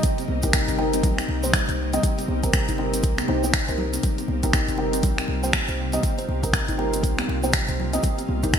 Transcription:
Already playing: ambient pad C3 G3 A#3 D#4, felt piano C4 D#4 G4 D#5
0.03 kick, closed hi-hat, low conga, shaker
0.18 kalimba C4, closed hi-hat, muted conga, shaker
0.28 808-style bass C2, high conga
0.43 felt piano C4 D#4 G4 A#4, kalimba D#4, kick, closed hi-hat, muted conga, high conga, shaker
0.53 finger snap, kick, closed hi-hat, shaker
0.68 808-style bass G1, kalimba C4, closed hi-hat, shaker
0.78 felt piano C4 D#4 G4 A#4, muted conga
0.93 kalimba C4, closed hi-hat, shaker
1.03 808-style bass C2, kick, closed hi-hat, muted conga, high conga, low conga, shaker
1.18 kalimba C4, finger snap, closed hi-hat, shaker
1.28 808-style bass C2, muted conga
1.43 felt piano C4 D#4 G4 C5, kalimba C5, shaker
1.53 finger snap, kick, closed hi-hat, muted conga, low conga, shaker
1.68 808-style bass C2, kalimba C5, closed hi-hat, shaker
1.93 felt piano C4 D#4 G4 D#5, kalimba G4, closed hi-hat, muted conga, high conga, shaker
2.03 kick, closed hi-hat, shaker
2.18 kalimba C4, closed hi-hat, muted conga, shaker
2.28 808-style bass C2, high conga
2.43 felt piano C4 D#4 G4 A#4, kalimba C5, kick, closed hi-hat, muted conga, high conga, shaker
2.53 finger snap, kick, closed hi-hat, shaker
2.68 808-style bass G1, kalimba D#4, closed hi-hat, shaker
2.78 felt piano C4 D#4 G4 A#4, muted conga
2.93 kalimba C4, closed hi-hat, shaker
3.03 808-style bass C2, kick, closed hi-hat, muted conga, shaker
3.18 kalimba C4, finger snap, closed hi-hat, high conga, shaker
3.28 808-style bass C2, felt piano C4 D#4 G4 C5, kalimba D#4, muted conga
3.43 felt piano C4 D#4 G4 C5, kalimba D#4, high conga, shaker
3.53 finger snap, kick, closed hi-hat, shaker
3.68 808-style bass C2, felt piano C4 D#4 G4 A#4, kalimba C5, closed hi-hat, shaker
3.78 kalimba G4, low conga
3.93 kalimba C4, closed hi-hat, muted conga, shaker
4.03 ambient pad F4, kick, closed hi-hat, low conga, shaker
4.18 kalimba C4, closed hi-hat, muted conga, shaker
4.28 808-style bass C2, high conga
4.43 felt piano C4 D#4 G4 A#4, kalimba D#4, kick, closed hi-hat, muted conga, high conga, shaker
4.53 finger snap, kick, closed hi-hat, shaker
4.68 808-style bass G1, kalimba C4, closed hi-hat, shaker
4.78 felt piano C4 D#4 G4 A#4, muted conga
4.93 kalimba C4, closed hi-hat, shaker
5.02 808-style bass C2, kick, closed hi-hat, muted conga, high conga, low conga, shaker
5.18 kalimba C4, finger snap, closed hi-hat, shaker
5.28 808-style bass C2, muted conga
5.43 felt piano C4 D#4 G4 C5, kalimba C5, shaker
5.53 finger snap, kick, closed hi-hat, muted conga, low conga, shaker
5.68 808-style bass C2, kalimba C5, closed hi-hat, shaker
5.92 felt piano C4 D#4 G4 D#5, kalimba G4, closed hi-hat, muted conga, high conga, shaker
6.03 kick, closed hi-hat, shaker
6.18 kalimba C5, closed hi-hat, muted conga, shaker
6.29 808-style bass C2, high conga
6.43 felt piano C4 D#4 G4 A#4, kalimba C5, kick, closed hi-hat, muted conga, high conga, shaker
6.53 finger snap, kick, closed hi-hat, shaker
6.68 808-style bass G1, kalimba D#4, closed hi-hat, shaker
6.78 felt piano C4 D#4 G4 A#4, muted conga
6.93 kalimba C4, closed hi-hat, shaker
7.03 808-style bass C2, kick, closed hi-hat, muted conga, shaker
7.18 kalimba C4, finger snap, closed hi-hat, high conga, shaker
7.28 808-style bass C2, muted conga
7.43 felt piano C4 D#4 G4 C5, kalimba C5, high conga, shaker
7.53 finger snap, kick, closed hi-hat, muted conga, shaker
7.68 808-style bass C2, kalimba C5, closed hi-hat, shaker
7.80 low conga
7.93 felt piano C4 D#4 G4 D#5, kalimba C4, closed hi-hat, muted conga, shaker
8.03 kick, closed hi-hat, low conga, shaker
8.18 kalimba C4, closed hi-hat, muted conga, shaker
8.28 808-style bass C2, high conga
8.43 felt piano C4 D#4 G4 A#4, kalimba D#4, kick, closed hi-hat, muted conga, high conga, shaker
8.53 finger snap, kick, closed hi-hat, shaker

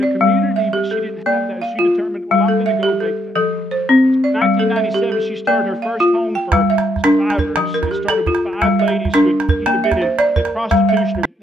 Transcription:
0.03 balafon D5
0.21 balafon G3
0.56 balafon E5
0.73 balafon G4
0.91 balafon A4
1.26 balafon A#3 D5
1.62 balafon F5
1.79 balafon F4
2.31 balafon G3
2.48 balafon A4
2.66 balafon E5
2.83 balafon G4
3.00 balafon A4
3.36 balafon F3 A4
3.71 balafon C5
3.89 balafon C4
4.24 balafon D5
4.42 balafon G3
4.59 balafon A4
4.76 balafon E5
4.94 balafon G4
5.12 balafon A4
5.47 balafon A#3 D5
5.82 balafon F5
6.00 balafon F4
6.35 balafon G5
6.52 balafon G3, calabash thump, calabash click
6.70 balafon E5
6.78 calabash click
6.96 calabash thump, calabash click
7.04 balafon D4 A#4, calabash click
7.30 calabash click
7.38 balafon A#4, calabash thump
7.56 balafon F3, calabash click
7.74 balafon A#4
7.83 calabash thump, calabash click
7.91 balafon G4, calabash click
8.08 balafon A4, calabash click
8.26 balafon F4, calabash thump, calabash click
8.35 calabash click
8.53 calabash click
8.62 balafon G3, calabash thump, calabash click
8.79 balafon E5
8.88 calabash click
9.05 calabash thump, calabash click
9.14 balafon D4 A#4, calabash click
9.40 calabash click
9.49 balafon A#4, calabash thump
9.66 balafon A#3, calabash click
9.84 balafon E5
9.92 calabash thump, calabash click
10.01 balafon C5, calabash click
10.19 balafon D5, calabash click
10.36 balafon A#4, calabash thump, calabash click
10.45 calabash click
10.63 calabash click
10.71 balafon G3, calabash thump, calabash click
10.89 balafon E5
10.97 calabash click
11.15 calabash thump, calabash click

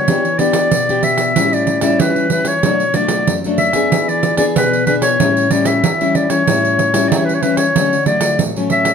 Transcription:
Already playing: clarinet C#5
0.08 nylon-string guitar E3 B3 D4 G4, pandeiro
0.25 pandeiro
0.39 nylon-string guitar B3 D4 G4, clarinet D5, pandeiro
0.53 pandeiro
0.71 nylon-string guitar B2, pandeiro
0.89 nylon-string guitar B3 D4 G4, pandeiro
1.03 clarinet E5, pandeiro
1.18 pandeiro
1.36 nylon-string guitar A2 G3 C#4 E4, pandeiro
1.53 clarinet D5, pandeiro
1.67 pandeiro
1.81 nylon-string guitar G3 C#4 E4, clarinet D5, pandeiro
2.00 nylon-string guitar E3, clarinet B4, pandeiro
2.16 pandeiro
2.30 nylon-string guitar G3 C#4 E4, clarinet B4, pandeiro
2.45 clarinet C#5, pandeiro
2.63 nylon-string guitar B2 F#3 A3 D4, pandeiro
2.80 pandeiro
2.94 nylon-string guitar F#3 A3 D4, clarinet D5, pandeiro
3.08 pandeiro
3.27 nylon-string guitar F#2, pandeiro
3.44 nylon-string guitar F#3 A3 D4, pandeiro
3.58 clarinet E5, pandeiro
3.73 nylon-string guitar B3 D4 G#4, pandeiro
3.92 nylon-string guitar E3, pandeiro
4.08 clarinet D5, pandeiro
4.23 pandeiro
4.37 nylon-string guitar B3 D4 G#4, clarinet D5, pandeiro
4.56 nylon-string guitar B2, clarinet B4, pandeiro
4.73 pandeiro
4.86 nylon-string guitar B3 D4 G#4, clarinet B4, pandeiro
5.02 clarinet C#5, pandeiro
5.20 nylon-string guitar A2 G3 C#4 E4, pandeiro
5.37 pandeiro
5.51 nylon-string guitar G3 C#4 E4, clarinet D5, pandeiro
5.65 clarinet E5, pandeiro
5.83 nylon-string guitar E3, pandeiro
6.01 nylon-string guitar G3 C#4 E4, pandeiro
6.15 clarinet D5, pandeiro
6.29 nylon-string guitar G3 C#4 E4, clarinet C#5, pandeiro
6.47 nylon-string guitar A2 G3 C#4 E4, pandeiro
6.65 pandeiro
6.79 pandeiro
6.94 nylon-string guitar G3 C#4 E4, pandeiro
7.08 nylon-string guitar E3, clarinet D5, pandeiro
7.17 clarinet C#5
7.25 clarinet B4
7.29 pandeiro
7.34 clarinet C#5
7.42 nylon-string guitar G3 C#4 E4, clarinet B4, pandeiro
7.57 clarinet C#5, pandeiro
7.76 nylon-string guitar D3 F#3 A3 C#4, pandeiro
7.93 pandeiro
8.06 nylon-string guitar F#3 A3, clarinet D5, pandeiro
8.21 pandeiro
8.39 nylon-string guitar A2, pandeiro
8.56 nylon-string guitar F#3 A3 C#4, pandeiro
8.70 clarinet E5, pandeiro
8.85 pandeiro

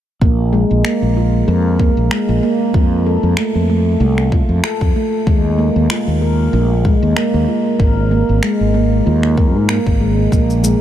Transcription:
0.21 fretless electric bass A#1, handpan A#3, kick
0.53 handpan G#3
0.71 fretless electric bass A#1
0.84 handpan A#3, finger snap
1.02 fretless electric bass A#1
1.17 handpan F4
1.48 fretless electric bass F2, handpan A#4
1.79 handpan A#3, kick
1.97 fretless electric bass A#1
2.11 handpan G#3, finger snap
2.29 fretless electric bass A#1
2.43 handpan A#3
2.74 fretless electric bass F2, handpan F4, kick
3.06 handpan A4
3.23 fretless electric bass F2
3.37 handpan A3, finger snap
3.55 fretless electric bass F2
3.70 handpan A3
4.00 fretless electric bass C2, handpan A3
4.18 finger snap
4.32 handpan F4, kick
4.49 fretless electric bass F2
4.64 handpan A4, finger snap
4.81 fretless electric bass F2, kick
4.96 handpan A3
5.27 fretless electric bass D#2, handpan G#3, kick
5.58 handpan A#3
5.76 fretless electric bass D#2
5.90 handpan F4, finger snap
6.07 fretless electric bass D#2
6.22 handpan A#4
6.53 fretless electric bass A#1, handpan A#3
6.85 handpan G#3, kick
7.02 fretless electric bass D#2
7.16 handpan A#3, finger snap
7.34 fretless electric bass D#2
7.48 handpan F4
7.79 fretless electric bass G#1, handpan A#4, kick
8.11 handpan A#3
8.29 fretless electric bass G#1
8.43 handpan G#3, finger snap
8.60 fretless electric bass G#1
8.74 handpan A#3
9.06 fretless electric bass D#2, handpan F4
9.23 finger snap
9.38 handpan A#4, kick
9.56 fretless electric bass G#2
9.69 handpan A#3, finger snap
9.86 fretless electric bass G#1, kick
10.01 handpan G#3
10.32 fretless electric bass A#1, handpan A#3, kick, shaker
10.50 shaker
10.64 handpan G#3, shaker

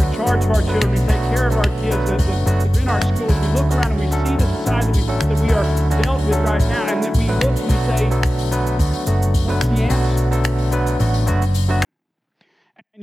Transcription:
Already playing: tine electric piano D3
0.00 fingered electric bass D2, tine electric piano F#3 A3 B3 F#4, cabasa
0.14 open hi-hat
0.25 fingered electric bass F#1, tine electric piano D3 F#3 A3 B3 F#4, cabasa
0.41 cabasa
0.54 kick, open hi-hat, cabasa
0.67 tine electric piano D3 F#3 A3 B3 B4, open hi-hat
0.81 fingered electric bass B1, finger snap, cabasa
0.95 open hi-hat, cabasa
1.08 fingered electric bass B1, tine electric piano D3 F#3 A3 B3 F#4, kick, open hi-hat, cabasa
1.23 open hi-hat
1.36 cabasa
1.50 tine electric piano D3 F#3 A3 B3 A4, open hi-hat, cabasa
1.64 finger snap, kick, open hi-hat, cabasa
1.77 open hi-hat
1.90 tine electric piano D3 F#3 A3 B3 B4, cabasa
2.06 cabasa
2.18 fingered electric bass F#1, tine electric piano D3 F#3 A3 B3 F#4, kick, open hi-hat, cabasa
2.32 open hi-hat
2.45 fingered electric bass F#1, tine electric piano D3 F#3 A3 B3 F#4, cabasa
2.60 cabasa
2.74 kick, open hi-hat, cabasa
2.87 tine electric piano D3 F#3 A3 B3 F#4, open hi-hat
3.01 fingered electric bass F#1, finger snap, cabasa
3.15 open hi-hat, cabasa
3.28 fingered electric bass D2, tine electric piano D3 F#3 A3 C#4 E4, kick, open hi-hat, cabasa
3.42 open hi-hat
3.56 cabasa
3.70 tine electric piano D3 F#3 A3 C#4 F#4, open hi-hat, cabasa
3.83 finger snap, kick, open hi-hat, cabasa
3.98 open hi-hat
4.11 tine electric piano D3 F#3 A3 C#4 A4, cabasa
4.26 cabasa
4.38 fingered electric bass F#2, tine electric piano D3 F#3 A3 C#4 E4, kick, open hi-hat, cabasa
4.53 open hi-hat
4.65 fingered electric bass A1, tine electric piano D3 F#3 A3 C#4 E4, cabasa
4.82 cabasa
4.94 kick, open hi-hat, cabasa
5.07 tine electric piano D3 F#3 A3 C#4 A4, open hi-hat
5.21 fingered electric bass D2, finger snap, cabasa
5.35 open hi-hat, cabasa
5.48 fingered electric bass D2, tine electric piano D3 F#3 A3 C#4 E4, kick, open hi-hat, cabasa
5.63 open hi-hat
5.77 cabasa
5.90 tine electric piano D3 F#3 A3 C#4 F#4, open hi-hat, cabasa
6.04 finger snap, kick, open hi-hat, cabasa
6.18 open hi-hat
6.30 tine electric piano D3 F#3 A3 C#4 A4, cabasa
6.46 cabasa
6.58 fingered electric bass A1, tine electric piano D3 F#3 A3 C#4 E4, kick, open hi-hat, cabasa
6.73 open hi-hat
6.86 tine electric piano D3 F#3 A3 C#4 E4, cabasa
7.02 cabasa
7.14 fingered electric bass A1, kick, open hi-hat, cabasa
7.27 tine electric piano D3 F#3 A3 B3 B4, open hi-hat
7.41 fingered electric bass B1, finger snap, cabasa
7.55 open hi-hat, cabasa
7.68 fingered electric bass B1, tine electric piano D3 F#3 A3 B3 F#4, kick, open hi-hat, cabasa
7.83 open hi-hat
7.97 cabasa
8.10 tine electric piano D3 F#3 A3 B3 A4, open hi-hat, cabasa
8.23 finger snap, kick, open hi-hat, cabasa
8.39 open hi-hat
8.51 tine electric piano D3 F#3 A3 B3 B4, cabasa
8.67 cabasa
8.78 fingered electric bass D2, tine electric piano D3 F#3 A3 B3 F#4, kick, open hi-hat, cabasa
8.93 open hi-hat
9.06 fingered electric bass F#1, tine electric piano D3 F#3 A3 B3 F#4, cabasa
9.22 cabasa
9.34 kick, open hi-hat, cabasa
9.48 tine electric piano D3 F#3 A3 B3 B4, open hi-hat
9.61 fingered electric bass B1, finger snap, cabasa
9.76 open hi-hat, cabasa
9.89 fingered electric bass B1, tine electric piano D3 F#3 A3 B3 F#4, open hi-hat, cabasa
10.04 open hi-hat
10.17 cabasa
10.31 tine electric piano D3 F#3 A3 B3 A4, open hi-hat, cabasa
10.44 finger snap, open hi-hat, cabasa
10.58 open hi-hat
10.71 tine electric piano D3 F#3 A3 B3 B4, cabasa
10.86 open hi-hat, cabasa
10.99 fingered electric bass A1, tine electric piano D3 F#3 A3 B3 F#4, open hi-hat, cabasa
11.14 open hi-hat
11.26 fingered electric bass F#1, tine electric piano D3 F#3 A3 B3 F#4, cabasa
11.42 open hi-hat, cabasa
11.54 open hi-hat, cabasa
11.68 tine electric piano D3 F#3 A3 B3 F#4, open hi-hat

